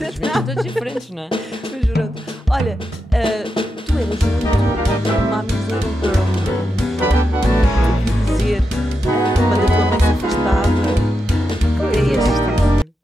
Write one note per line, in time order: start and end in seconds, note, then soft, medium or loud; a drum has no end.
0.03 snare soft
0.23 snare loud
0.34 hi-hat pedal medium
0.34 mid tom loud
0.67 snare soft
0.88 snare soft
0.99 hi-hat pedal medium
1.31 snare loud
1.52 snare medium
1.63 snare medium
1.63 hi-hat pedal medium
1.83 kick medium
1.95 high tom loud
2.15 snare soft
2.27 snare medium
2.27 hi-hat pedal medium
2.47 kick medium
2.60 floor tom loud
2.80 snare soft
2.92 floor tom medium
2.92 hi-hat pedal medium
3.12 kick medium
3.24 snare loud
3.44 snare medium
3.56 snare loud
3.56 hi-hat pedal medium
3.77 snare soft
3.88 4.20 D#2 loud
3.88 4.11 D#3 medium
3.88 4.11 G3 medium
3.88 4.12 A#3 medium
3.88 kick soft
3.88 ride medium
3.93 4.12 D4 medium
4.00 snare soft
4.10 snare medium
4.21 4.32 F2 loud
4.21 4.42 D#3 medium
4.21 4.43 G3 medium
4.21 4.43 A#3 medium
4.21 4.44 D4 medium
4.21 kick soft
4.21 hi-hat pedal medium
4.21 ride medium
4.32 4.42 D#2 medium
4.41 4.52 D2 medium
4.41 4.54 D3 medium
4.41 4.54 G3 loud
4.41 4.54 A#3 medium
4.41 4.54 G4 medium
4.41 4.54 D#5 medium
4.41 ride medium
4.45 4.55 D5 medium
4.45 4.55 A#5 loud
4.53 4.67 G2 medium
4.53 4.74 D#3 soft
4.53 4.75 G3 medium
4.53 4.76 A#3 medium
4.53 4.75 A#3 medium
4.53 4.75 D4 loud
4.53 4.76 D4 medium
4.53 4.75 G4 medium
4.53 kick soft
4.53 ride medium
4.57 4.75 D#4 loud
4.57 4.75 A#4 medium
4.57 4.75 D5 medium
4.57 4.75 G5 loud
4.66 4.75 D#2 medium
4.74 4.85 D2 medium
4.74 4.82 D#3 medium
4.74 4.82 A#3 medium
4.74 4.82 D4 medium
4.74 4.86 D4 medium
4.74 4.86 F4 medium
4.74 4.82 G4 loud
4.74 4.86 G4 medium
4.74 4.86 A#4 medium
4.74 4.86 F5 loud
4.85 5.17 G#2 loud
4.85 5.06 D#3 medium
4.85 4.95 G3 medium
4.85 5.07 G3 medium
4.85 5.07 A#3 medium
4.85 4.96 A#3 medium
4.85 4.97 A#3 medium
4.85 5.08 D4 medium
4.85 4.96 D4 medium
4.85 4.95 D#4 medium
4.85 4.97 G4 medium
4.85 4.96 D#5 loud
4.85 kick soft
4.85 hi-hat pedal medium
4.85 ride medium
5.05 5.14 E3 loud
5.05 5.36 G3 medium
5.05 5.14 A3 loud
5.05 5.14 C4 medium
5.05 5.36 C4 medium
5.05 5.37 C4 medium
5.05 5.36 E4 medium
5.05 5.14 G4 loud
5.05 5.37 G4 medium
5.05 5.37 A4 medium
5.05 5.37 E5 medium
5.05 snare medium
5.05 ride medium
5.17 5.39 A2 soft
5.17 5.48 A2 medium
5.17 5.40 G3 soft
5.17 5.40 C4 medium
5.17 5.41 E4 medium
5.49 5.81 G2 loud
5.49 5.71 A2 medium
5.49 5.72 G3 medium
5.49 5.72 C4 medium
5.49 5.72 E4 medium
5.49 kick soft
5.49 hi-hat pedal medium
5.49 ride medium
5.69 5.79 E3 loud
5.69 5.78 C4 medium
5.69 5.78 D4 medium
5.69 5.79 F#4 loud
5.69 ride medium
5.81 6.13 D2 medium
5.81 6.03 D3 medium
5.81 6.04 F#3 medium
5.81 6.04 C4 medium
5.81 6.05 E4 medium
5.81 kick soft
5.81 ride medium
6.02 6.44 E3 medium
6.02 6.44 C4 medium
6.02 6.44 D4 medium
6.02 6.44 F#4 loud
6.02 snare medium
6.14 6.45 F#2 loud
6.14 6.35 D3 medium
6.14 6.36 F#3 medium
6.14 6.36 C4 medium
6.14 6.37 E4 medium
6.14 kick soft
6.14 hi-hat pedal medium
6.14 ride medium
6.25 snare soft
6.34 snare medium
6.34 ride medium
6.45 6.67 G2 medium
6.45 6.77 G2 medium
6.45 6.60 F#3 loud
6.45 6.68 F#3 medium
6.45 6.60 B3 medium
6.45 6.68 B3 medium
6.45 6.60 C#4 medium
6.45 6.69 C#4 medium
6.45 6.60 A4 loud
6.45 kick soft
6.45 ride medium
6.78 7.09 E2 loud
6.78 7.00 G2 medium
6.78 7.00 F#3 medium
6.78 7.00 B3 medium
6.78 7.01 C#4 medium
6.78 kick soft
6.78 hi-hat pedal medium
6.78 ride medium
6.98 7.10 D3 loud
6.98 7.07 F#3 loud
6.98 7.10 F#3 loud
6.98 7.07 B3 medium
6.98 7.10 B3 loud
6.98 7.07 C#4 medium
6.98 7.07 G4 loud
6.98 7.11 A4 loud
6.98 7.11 D5 loud
6.98 7.11 F#5 medium
6.98 7.11 B5 loud
6.98 ride medium
7.10 7.42 D2 medium
7.10 7.32 G2 medium
7.10 7.33 F#3 medium
7.10 7.20 B3 medium
7.10 7.33 B3 medium
7.10 7.34 C#4 medium
7.10 7.20 D4 medium
7.10 7.21 D4 medium
7.10 7.20 G4 medium
7.10 7.22 A4 medium
7.10 7.21 B4 medium
7.10 7.21 G5 loud
7.10 kick soft
7.10 ride medium
7.30 7.42 B3 medium
7.30 7.42 D4 medium
7.30 7.43 D4 medium
7.30 7.42 F#4 medium
7.30 7.43 A4 medium
7.30 7.42 B4 medium
7.30 7.43 F#5 loud
7.41 7.74 A1 loud
7.41 7.64 G2 medium
7.41 7.63 D3 medium
7.41 7.62 F#3 medium
7.41 7.65 F#3 medium
7.41 7.62 A3 medium
7.41 7.65 B3 medium
7.41 7.63 F#4 medium
7.41 7.63 B4 medium
7.41 7.63 D5 loud
7.41 7.63 A5 loud
7.41 kick soft
7.41 hi-hat pedal medium
7.41 ride medium
7.45 7.66 C#4 medium
7.62 7.95 C#3 medium
7.62 7.95 E3 medium
7.62 7.95 G#3 medium
7.62 7.96 E4 medium
7.62 7.96 A#4 medium
7.62 7.96 C#5 medium
7.62 7.96 G#5 medium
7.62 kick loud
7.62 crash medium
7.75 8.06 A#1 loud
7.75 7.96 A#2 soft
7.75 7.89 E3 loud
7.75 7.97 E3 medium
7.75 7.97 G#3 medium
7.75 7.89 A#3 loud
7.75 7.89 C#4 medium
7.75 7.98 C#4 medium
7.75 7.89 G#4 loud
8.07 8.38 G#1 loud
8.07 8.29 A#2 medium
8.07 8.29 E3 medium
8.07 8.29 G#3 medium
8.07 8.30 C#4 medium
8.07 kick soft
8.07 hi-hat pedal medium
8.07 ride medium
8.27 8.36 G3 medium
8.27 8.36 B3 medium
8.27 8.35 C#4 medium
8.27 8.36 D#4 loud
8.27 ride medium
8.39 8.58 A1 medium
8.39 8.61 A2 medium
8.39 8.62 G3 medium
8.39 8.62 B3 medium
8.39 kick soft
8.39 snare soft
8.39 ride medium
8.43 8.63 C#4 medium
8.59 muted upright bass stroke soft
8.59 kick medium
8.71 9.03 C#2 loud
8.71 8.93 A2 medium
8.71 8.93 G3 medium
8.71 8.94 B3 medium
8.71 8.94 C#4 medium
8.71 kick soft
8.71 hi-hat pedal medium
8.71 ride medium
8.91 ride medium
9.03 9.35 G#2 medium
9.03 9.25 G#2 soft
9.03 9.26 F#3 medium
9.03 9.34 B3 medium
9.03 9.26 B3 soft
9.03 9.34 D#4 medium
9.03 9.26 D#4 medium
9.03 9.35 D#4 medium
9.03 9.34 F#4 medium
9.03 9.35 G#4 medium
9.03 9.35 B4 medium
9.03 9.35 F#5 loud
9.03 kick soft
9.03 ride medium
9.24 snare medium
9.35 9.67 F#2 loud
9.35 9.57 G#2 medium
9.35 9.58 F#3 medium
9.35 9.56 A#3 medium
9.35 9.58 B3 medium
9.35 9.58 D#4 medium
9.35 9.57 F#4 medium
9.35 9.57 B4 medium
9.35 9.57 D#5 medium
9.35 9.57 A#5 loud
9.35 kick soft
9.35 hi-hat pedal medium
9.35 ride medium
9.55 9.68 D#3 loud
9.55 9.98 F#3 loud
9.55 9.68 F#3 loud
9.55 9.98 B3 medium
9.55 9.67 B3 loud
9.55 9.98 D#4 medium
9.55 9.98 G#4 loud
9.55 9.68 G#4 medium
9.55 9.68 D#5 medium
9.55 9.68 F#5 medium
9.55 9.68 B5 loud
9.55 ride medium
9.67 9.99 F2 medium
9.67 9.90 G#2 soft
9.67 9.87 D#3 loud
9.67 9.87 F#3 medium
9.67 9.91 F#3 medium
9.67 9.87 B3 loud
9.67 9.87 G#4 loud
9.67 9.88 D#5 medium
9.67 9.87 F#5 loud
9.67 9.87 B5 loud
9.67 kick soft
9.67 ride medium
9.71 9.91 B3 medium
9.71 9.92 D#4 medium
9.90 9.95 A#3 medium
9.90 9.95 F#4 medium
9.90 9.95 B4 medium
9.90 9.95 D#5 medium
9.90 9.95 A#5 loud
9.99 10.19 D#2 loud
9.99 10.22 G#2 medium
9.99 10.10 B2 medium
9.99 10.10 D#3 medium
9.99 10.23 F#3 medium
9.99 10.10 G#3 medium
9.99 10.23 B3 medium
9.99 10.10 F#4 medium
9.99 10.10 B4 loud
9.99 10.10 D#5 medium
9.99 10.10 G#5 loud
9.99 kick soft
9.99 hi-hat pedal medium
9.99 ride medium
10.04 10.24 D#4 medium
10.20 11.13 G#3 medium
10.20 11.13 B3 medium
10.20 11.14 D#4 medium
10.20 11.13 F4 medium
10.20 11.14 G#4 medium
10.20 11.14 B4 medium
10.20 11.14 F5 medium
10.20 muted upright bass stroke soft
10.20 ride medium
10.31 10.63 C#2 loud
10.31 10.54 C#3 medium
10.31 10.55 F3 medium
10.31 kick soft
10.31 snare soft
10.31 ride medium
10.35 10.55 B3 medium
10.35 10.56 D#4 medium
10.52 kick medium
10.64 10.96 F2 loud
10.64 10.86 C#3 medium
10.64 10.86 F3 medium
10.64 10.87 B3 medium
10.64 10.87 D#4 medium
10.64 kick soft
10.64 hi-hat pedal medium
10.64 ride medium
10.75 snare soft
10.84 10.93 D#3 loud
10.84 10.93 B3 medium
10.84 10.93 C#4 medium
10.84 10.93 F4 loud
10.84 snare medium
10.84 ride medium
10.96 11.28 G#2 loud
10.96 11.18 C#3 medium
10.96 11.18 F3 medium
10.96 11.19 B3 medium
10.96 11.20 D#4 medium
10.96 kick soft
10.96 ride medium
11.29 11.60 F2 loud
11.29 11.50 C#3 medium
11.29 11.51 F3 medium
11.29 11.51 B3 medium
11.29 11.52 D#4 medium
11.29 kick soft
11.29 hi-hat pedal medium
11.29 ride medium
11.49 snare medium
11.49 ride medium
11.61 11.92 D#2 loud
11.61 11.83 D#3 medium
11.61 11.83 G3 medium
11.61 11.84 A#3 medium
11.61 11.84 D4 medium
11.61 kick soft
11.61 ride medium
11.81 12.23 D#3 loud
11.81 12.23 A#3 medium
11.81 12.23 D4 medium
11.81 12.23 G4 loud
11.93 12.04 C2 loud
11.93 12.15 D#3 medium
11.93 12.16 G3 medium
11.93 12.16 A#3 medium
11.93 12.16 D4 medium
11.93 kick soft
11.93 hi-hat pedal medium
11.93 ride medium
12.04 12.14 A#1 medium
12.14 12.25 G1 medium
12.14 12.26 D3 loud
12.14 12.26 G3 loud
12.14 12.26 A#3 loud
12.14 12.26 G4 loud
12.14 12.26 D5 medium
12.14 12.26 D#5 medium
12.14 12.26 A#5 loud
12.14 ride medium
12.25 12.57 A#1 medium
12.25 12.47 D#3 medium
12.25 12.48 G3 soft
12.25 12.46 A#3 medium
12.25 12.47 D4 medium
12.25 12.47 D#4 loud
12.25 12.46 G4 loud
12.25 12.47 A#4 medium
12.25 12.47 D5 loud
12.25 12.47 G5 loud
12.25 kick soft
12.25 ride medium
12.29 12.49 A#3 medium
12.29 12.49 D4 medium
12.47 12.59 G3 medium
12.47 12.59 A#3 medium
12.47 12.60 A#3 medium
12.47 12.60 D4 medium
12.47 12.59 D#4 medium
12.47 12.60 G4 medium
12.47 12.60 D#5 loud
12.58 12.82 F1 loud
12.58 12.80 D#3 medium
12.58 12.80 G3 medium
12.58 12.79 G3 medium
12.58 12.81 A#3 medium
12.58 12.78 A#3 medium
12.58 12.80 A#3 medium
12.58 12.79 D4 medium
12.58 12.80 D#4 medium
12.58 12.80 G4 medium
12.58 12.79 D5 loud
12.58 kick soft
12.58 hi-hat pedal medium
12.58 ride medium
12.62 12.81 D4 medium
12.78 snare medium
12.78 ride medium